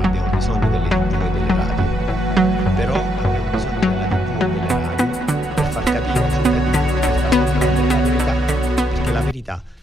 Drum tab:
SH |----------------|----------------|xxxxxxxxx-xxx-xx|xxxxxxxxx-xxx-xx|
CL |----------------|----------------|--x-----x-----x-|----x-----x-----|